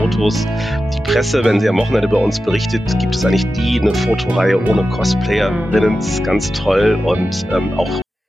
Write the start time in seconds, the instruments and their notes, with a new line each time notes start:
0.00 fingered electric bass A1, steel-string acoustic guitar A2 E3 A3 C#4 E4 A4
0.34 fingered electric bass A1, steel-string acoustic guitar A3 C#4 E4 A4
0.70 fingered electric bass C#2
1.06 fingered electric bass A1, steel-string acoustic guitar A3 C#4 E4, nylon-string guitar G#4
1.42 fingered electric bass A2, clean electric guitar A3, nylon-string guitar F#4
1.77 fingered electric bass A1, steel-string acoustic guitar A3 C#4 E4 A4
2.14 steel-string acoustic guitar A3 C#4 E4 A4
2.49 fingered electric bass A1, steel-string acoustic guitar A3 C#4 E4 A4
2.85 fingered electric bass B1, steel-string acoustic guitar B2 F#3 B3 D#4 F#4, clean electric guitar D#3
3.21 fingered electric bass B1, steel-string acoustic guitar F#3 B3 D#4 F#4
3.57 fingered electric bass C#2, clean electric guitar F#4
3.90 fingered electric bass B1, steel-string acoustic guitar F#3 B3 D#4, nylon-string guitar G#4
3.94 steel-string acoustic guitar F#4
4.28 fingered electric bass B2, clean electric guitar B3, nylon-string guitar D#4
4.64 fingered electric bass B1, steel-string acoustic guitar F#3 B3 D#4 F#4
5.00 fingered electric bass B1, steel-string acoustic guitar F#3 B3 D#4 F#4
5.35 fingered electric bass F#1, steel-string acoustic guitar E3 A3 C#4 F#4
5.71 steel-string acoustic guitar F#2 C#3 E3 A3 C#4 F#4
6.07 fingered electric bass F#1, steel-string acoustic guitar E3 A3 C#4 F#4
6.43 fingered electric bass F#1, clean electric guitar A4
6.79 fingered electric bass A1, steel-string acoustic guitar E3 A3 C#4 F#4
7.14 fingered electric bass F#2, clean electric guitar A3
7.49 fingered electric bass F#1, steel-string acoustic guitar E3 A3 C#4 F#4, clean electric guitar A4
7.86 steel-string acoustic guitar E3 A3 C#4 F#4